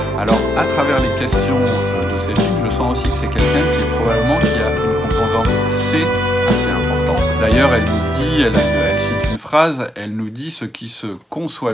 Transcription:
0.00 0.28 G1 medium
0.00 0.25 A2 medium
0.00 0.29 G3 medium
0.00 0.29 A3 medium
0.00 0.15 C4 medium
0.00 0.31 C4 medium
0.00 0.15 E4 medium
0.00 0.30 E4 medium
0.00 0.15 G4 medium
0.00 1.34 G4 medium
0.00 3.35 G4 medium
0.00 0.15 C5 loud
0.00 1.29 E5 medium
0.00 1.30 A5 medium
0.00 1.31 C6 medium
0.28 0.62 B1 medium
0.28 1.03 G3 medium
0.28 1.03 A3 medium
0.28 1.03 C4 medium
0.28 1.03 E4 medium
0.28 1.29 G4 medium
0.28 0.36 G#4 medium
0.28 snare medium
0.28 ride medium
0.28 tambourine medium
0.32 1.29 E4 medium
0.32 1.30 C5 loud
0.37 1.07 A4 medium
0.62 0.94 F1 loud
0.62 ride soft
0.98 1.29 F#1 medium
0.98 kick medium
0.98 ride soft
0.98 tambourine medium
1.31 1.97 G1 loud
1.31 2.32 G2 medium
1.31 2.06 G3 medium
1.31 2.06 B3 medium
1.31 2.06 D4 medium
1.31 2.67 D4 medium
1.31 2.07 F4 medium
1.31 2.67 F4 medium
1.31 2.07 G4 medium
1.31 3.36 F5 medium
1.31 3.37 B5 medium
1.31 3.36 D6 medium
1.31 kick loud
1.31 ride medium
1.31 tambourine soft
1.36 2.72 B4 loud
1.66 ride soft
1.66 tambourine medium
2.00 2.32 F1 medium
2.00 ride soft
2.34 2.66 A1 medium
2.34 3.10 G3 medium
2.34 3.10 B3 medium
2.34 3.10 D4 medium
2.34 ride medium
2.34 tambourine medium
2.38 3.10 F4 medium
2.38 3.11 G4 medium
2.38 snare medium
2.70 3.01 C2 loud
2.70 ride soft
3.04 3.36 C#2 medium
3.04 kick medium
3.04 ride soft
3.04 tambourine medium
3.38 4.03 D2 loud
3.38 4.38 D3 medium
3.38 4.13 A3 medium
3.38 4.12 B3 medium
3.38 4.13 D4 medium
3.38 4.13 F#4 medium
3.38 4.08 F#4 medium
3.38 5.43 A4 medium
3.38 4.13 A4 medium
3.38 4.05 B4 loud
3.38 4.41 F#5 medium
3.38 4.41 B5 medium
3.38 6.46 D6 medium
3.38 kick loud
3.38 crash loud
3.38 tambourine medium
3.72 ride soft
3.72 tambourine medium
4.05 4.38 B1 medium
4.05 4.76 F#4 medium
4.05 4.77 A4 medium
4.05 ride soft
4.09 4.73 D5 loud
4.39 4.72 D2 loud
4.39 5.41 D3 medium
4.39 5.15 A3 medium
4.39 5.15 C4 medium
4.39 5.16 D4 medium
4.39 5.16 F#4 medium
4.39 4.49 G#4 medium
4.39 6.47 F#5 medium
4.39 ride medium
4.39 tambourine medium
4.43 5.45 C6 medium
4.43 snare medium
4.49 5.19 A4 medium
4.74 5.07 F1 loud
4.74 5.42 C4 medium
4.74 5.41 F#4 medium
4.74 5.46 A4 loud
4.74 ride soft
5.10 5.42 F#1 medium
5.10 kick medium
5.10 ride soft
5.10 tambourine soft
5.44 6.10 G1 loud
5.44 6.45 B2 medium
5.44 6.47 G3 medium
5.44 6.20 G3 medium
5.44 6.19 B3 medium
5.44 6.19 D4 medium
5.44 7.14 D4 medium
5.44 6.19 F#4 medium
5.44 7.14 F#4 medium
5.44 5.53 A4 medium
5.44 7.18 B4 loud
5.44 9.36 B5 medium
5.44 kick loud
5.44 ride medium
5.44 tambourine medium
5.54 6.23 B4 medium
5.79 ride medium
5.79 tambourine medium
6.13 6.45 F#1 medium
6.13 ride soft
6.48 6.80 B1 medium
6.48 7.48 B2 medium
6.48 7.22 G3 medium
6.48 7.22 B3 medium
6.48 6.55 D4 medium
6.48 7.22 F#4 medium
6.48 7.51 A4 medium
6.48 7.23 A4 medium
6.48 7.51 F#5 medium
6.48 7.51 D#6 medium
6.48 snare medium
6.48 ride medium
6.48 tambourine medium
6.80 7.13 D2 loud
6.80 ride soft
7.17 7.49 D#2 medium
7.17 7.52 C#5 medium
7.17 kick medium
7.17 ride soft
7.17 tambourine medium
7.51 8.16 E2 loud
7.51 8.51 E3 medium
7.51 8.25 B3 medium
7.51 8.25 D4 medium
7.51 8.26 E4 medium
7.51 9.36 G4 medium
7.51 8.26 G4 medium
7.51 8.51 G4 medium
7.51 8.26 B4 medium
7.51 8.21 B4 medium
7.51 7.85 D5 loud
7.51 9.36 E5 medium
7.51 kick loud
7.51 ride medium
7.51 tambourine medium
7.86 8.21 E5 loud
7.86 ride medium
7.86 tambourine medium
8.19 8.51 B1 medium
8.19 8.55 B4 medium
8.19 ride soft
8.53 8.87 D2 medium
8.53 9.28 B3 medium
8.53 9.28 D4 medium
8.53 9.29 E4 medium
8.53 9.28 G4 medium
8.53 9.36 G4 medium
8.53 9.29 B4 medium
8.53 9.36 B4 medium
8.53 ride medium
8.53 tambourine medium
8.57 9.28 D5 loud
8.57 snare medium
8.86 9.19 G1 loud
8.86 ride soft
9.23 9.36 G#1 medium
9.23 kick medium
9.23 ride soft
9.23 tambourine medium

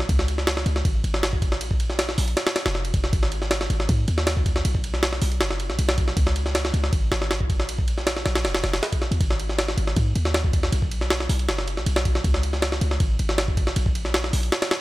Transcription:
0.00 snare soft
0.09 0.65 C#2 loud
0.09 kick loud
0.09 ride medium
0.19 snare medium
0.28 ride medium
0.38 snare soft
0.47 snare loud
0.47 ride medium
0.57 snare medium
0.66 0.83 C#2 loud
0.66 ride medium
0.76 snare soft
0.85 1.02 G#1 loud
0.85 kick loud
0.85 ride medium
1.04 1.62 G#1 medium
1.04 ride medium
1.14 snare medium
1.23 snare loud
1.23 ride medium
1.33 kick loud
1.42 kick medium
1.42 ride medium
1.52 snare medium
1.61 2.16 A#1 medium
1.61 ride medium
1.71 kick loud
1.80 ride medium
1.90 snare soft
1.99 snare loud
1.99 ride medium
2.09 snare soft
2.18 2.35 A#1 loud
2.18 open hi-hat medium
2.28 ride soft
2.37 snare loud
2.37 ride medium
2.47 snare loud
2.47 ride medium
2.56 snare loud
2.56 ride medium
2.66 2.92 F1 loud
2.66 snare loud
2.66 ride medium
2.75 snare medium
2.85 ride medium
2.94 3.11 F1 medium
2.94 kick loud
2.94 ride medium
3.04 snare medium
3.13 3.68 G#1 loud
3.13 kick loud
3.13 ride medium
3.23 snare medium
3.32 ride medium
3.42 snare soft
3.51 snare loud
3.51 ride medium
3.61 snare medium
3.70 3.87 G#1 loud
3.70 ride medium
3.80 snare soft
3.89 4.06 G#2 loud
3.89 kick loud
3.89 ride medium
4.08 4.63 D#2 medium
4.08 ride medium
4.18 snare medium
4.27 snare loud
4.27 ride medium
4.37 kick loud
4.46 kick medium
4.46 ride medium
4.56 snare medium
4.65 5.20 B1 medium
4.65 ride medium
4.75 kick loud
4.84 ride medium
4.94 snare soft
5.03 snare loud
5.03 ride medium
5.13 snare soft
5.22 5.42 B1 loud
5.22 open hi-hat medium
5.32 ride soft
5.41 5.71 F#1 medium
5.41 snare loud
5.41 ride medium
5.51 snare medium
5.60 ride medium
5.70 5.78 B1 medium
5.70 snare soft
5.79 6.15 B1 medium
5.79 ride medium
5.89 snare loud
5.98 kick loud
5.98 ride medium
6.08 snare soft
6.17 6.72 C#2 loud
6.17 kick loud
6.17 ride medium
6.27 snare medium
6.36 ride medium
6.46 snare soft
6.55 snare loud
6.55 ride medium
6.65 snare medium
6.74 6.91 C#2 loud
6.74 ride medium
6.84 snare soft
6.93 7.10 G#1 loud
6.93 kick loud
6.93 ride medium
7.11 7.70 G#1 medium
7.11 snare loud
7.11 ride medium
7.22 snare medium
7.31 snare loud
7.31 ride medium
7.41 kick loud
7.50 kick loud
7.50 ride medium
7.60 snare medium
7.69 8.24 A#1 medium
7.69 ride medium
7.79 kick loud
7.88 ride medium
7.98 snare soft
8.07 snare loud
8.07 ride medium
8.17 snare soft
8.26 8.46 A#1 loud
8.26 snare loud
8.26 ride medium
8.35 snare loud
8.35 ride medium
8.45 8.63 F1 medium
8.45 snare loud
8.45 ride medium
8.55 snare loud
8.55 ride medium
8.64 8.81 F1 loud
8.64 snare loud
8.64 ride medium
8.73 snare loud
8.73 ride medium
8.83 snare loud
8.83 ride medium
8.92 kick loud
8.92 ride medium
9.02 snare medium
9.11 9.20 D#2 loud
9.11 ride medium
9.21 9.76 G#1 loud
9.21 kick loud
9.21 ride medium
9.30 snare medium
9.40 ride medium
9.49 snare soft
9.59 snare loud
9.59 ride medium
9.68 snare medium
9.77 9.95 G#1 loud
9.77 ride medium
9.87 snare soft
9.96 10.14 G#2 loud
9.96 kick loud
9.96 ride medium
10.15 10.71 D#2 medium
10.15 ride medium
10.25 snare medium
10.34 snare loud
10.34 ride medium
10.44 kick loud
10.53 kick medium
10.53 ride medium
10.63 snare medium
10.72 11.28 B1 medium
10.72 ride medium
10.82 kick loud
10.91 ride medium
11.01 snare soft
11.10 snare loud
11.10 ride medium
11.20 snare soft
11.29 11.50 B1 loud
11.29 open hi-hat medium
11.39 ride soft
11.48 11.79 F#1 medium
11.48 snare loud
11.48 ride medium
11.58 snare medium
11.68 ride medium
11.77 11.86 B1 medium
11.77 snare soft
11.86 12.23 B1 medium
11.86 ride medium
11.96 snare loud
12.05 kick loud
12.05 ride medium
12.15 snare medium
12.24 12.80 C#2 loud
12.24 kick loud
12.24 ride medium
12.34 snare medium
12.43 ride medium
12.53 snare soft
12.62 snare loud
12.62 ride medium
12.72 snare medium
12.81 12.99 C#2 loud
12.81 ride medium
12.91 snare soft
13.00 13.17 G#1 loud
13.00 kick loud
13.00 ride medium
13.19 13.75 G#1 medium
13.19 ride medium
13.29 snare medium
13.38 snare loud
13.38 ride medium
13.48 kick loud
13.57 kick loud
13.57 ride medium
13.67 snare medium
13.76 14.32 A#1 medium
13.76 ride medium
13.86 kick loud
13.95 ride medium
14.05 snare soft
14.14 snare loud
14.14 ride medium
14.24 snare soft
14.33 14.50 A#1 loud
14.33 open hi-hat medium
14.43 ride soft
14.52 snare loud
14.52 ride medium
14.62 snare loud
14.62 ride medium
14.71 snare loud
14.71 ride medium

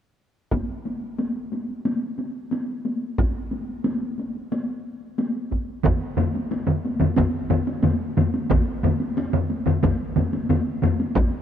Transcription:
0.51 taiko medium
0.51 taiko high soft
0.69 taiko high soft
0.85 taiko high soft
1.02 taiko high soft
1.18 taiko high medium
1.36 taiko high soft
1.52 taiko high soft
1.69 taiko high soft
1.85 taiko high medium
2.02 taiko high soft
2.18 taiko high soft
2.51 taiko high medium
2.68 taiko high soft
2.85 taiko high soft
3.02 taiko high soft
3.18 taiko medium
3.18 taiko high medium
3.51 taiko high soft
3.68 taiko high soft
3.84 taiko high medium
4.01 taiko high soft
4.18 taiko high soft
4.35 taiko high soft
4.52 taiko high medium
4.68 taiko high soft
5.18 taiko high medium
5.35 taiko high soft
5.51 taiko medium
5.51 taiko high soft
5.68 taiko high soft
5.84 taiko medium
5.84 taiko low-mid medium
5.84 taiko mid loud
5.84 taiko high medium
6.17 taiko low-mid medium
6.17 taiko mid medium
6.17 taiko high medium
6.34 taiko high soft
6.51 taiko high medium
6.67 taiko low-mid medium
6.67 taiko mid loud
6.85 taiko high soft
7.00 taiko low-mid medium
7.00 taiko mid loud
7.00 taiko high medium
7.17 taiko medium
7.17 taiko low-mid loud
7.17 taiko mid medium
7.17 taiko high medium
7.50 taiko low-mid medium
7.50 taiko mid loud
7.50 taiko high medium
7.67 taiko high medium
7.83 taiko low-mid medium
7.83 taiko mid medium
7.83 taiko high medium
8.17 taiko low-mid loud
8.17 taiko mid medium
8.17 taiko high medium
8.34 taiko high medium
8.50 taiko loud
8.50 taiko low-mid loud
8.50 taiko mid medium
8.50 taiko high medium
8.83 taiko low-mid medium
8.83 taiko mid medium
8.83 taiko high medium
9.00 taiko high medium
9.17 taiko high medium
9.33 taiko low-mid medium
9.33 taiko mid loud
9.50 taiko high medium
9.66 taiko low-mid medium
9.66 taiko mid medium
9.83 taiko medium
9.83 taiko low-mid loud
9.83 taiko mid medium
9.83 taiko high medium
10.16 taiko low-mid medium
10.16 taiko mid loud
10.16 taiko high medium
10.33 taiko high medium
10.49 taiko low-mid loud
10.49 taiko mid medium
10.49 taiko high medium
10.82 taiko low-mid loud
10.82 taiko mid medium
10.82 taiko high medium
11.00 taiko high medium
11.16 taiko loud
11.16 taiko high medium

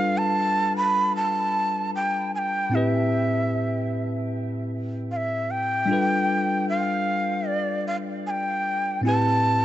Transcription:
0.00 2.67 G3 medium
0.00 2.68 D4 medium
0.00 2.69 F4 medium
0.00 2.70 A4 medium
0.00 2.74 B4 medium
0.00 0.19 F5 loud
0.18 0.76 A5 loud
0.77 1.13 B5 loud
1.16 1.91 A5 loud
1.95 2.32 G5 loud
2.35 2.76 G5 loud
2.35 2.39 G#5 medium
2.70 5.83 A2 medium
2.70 5.84 C4 medium
2.70 5.85 E4 medium
2.75 5.86 G4 medium
2.75 5.87 B4 medium
2.75 4.32 E5 medium
5.11 5.17 F5 medium
5.16 5.52 E5 medium
5.51 6.69 G5 loud
5.86 8.99 G3 medium
5.86 9.00 D4 medium
5.86 9.01 F4 medium
5.91 9.02 A4 medium
5.91 9.03 B4 medium
6.69 7.49 F5 loud
7.48 7.87 D5 medium
7.87 7.96 F5 loud
8.27 9.01 G5 loud
8.27 8.31 G#5 medium
9.01 9.65 A2 medium
9.01 9.65 C4 medium
9.01 9.65 E4 medium
9.06 9.65 G4 medium
9.06 9.65 B4 medium
9.06 9.65 A5 loud

